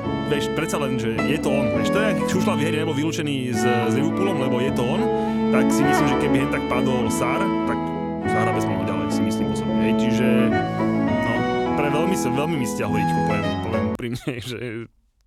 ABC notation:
X:1
M:2/4
L:1/16
Q:1/4=104
K:A
V:1 name="Violin"
A6 z2 | e2 d2 c3 B | A4 z4 | A4 B4 |
A2 G2 A4 | A4 A4 | A4 G2 z2 | A8- |
A8 | [K:E] c4 f4 | g6 B2 | g3 e d2 c2 |]
V:2 name="Cello"
A,4 A,4 | A,4 G,4 | A,6 z2 | F2 E C D B, C2 |
A,6 C E | F D E C D2 C B, | E6 z2 | F2 E C D2 C2 |
A,6- A, D | [K:E] F2 E C D2 F2 | E4 z4 | E,4 F,4 |]
V:3 name="Grand piano"
[C,,CEA]8 | [D,,B,DA]4 [E,,B,DG]4 | [A,,A,CA]8 | A,,2 [A,EA]4 [A,EA]2 |
C,,2 [A,EA]4 [A,EA]2 | D,,2 [A,FB]4 [A,FB]2 | E,,2 [A,Ec]2 E,,2 [G,EB]2 | A,,,2 [A,Ec]4 [A,Ec]2 |
C,,2 [A,Ec]4 [A,Ec]2 | [K:E] A,,,2 [A,Ec]2 B,,,2 [F,B,B]2 | E,,2 [G,B,B]4 [G,B,B]2 | E,,2 [G,B]2 F,,2 [A,B]2 |]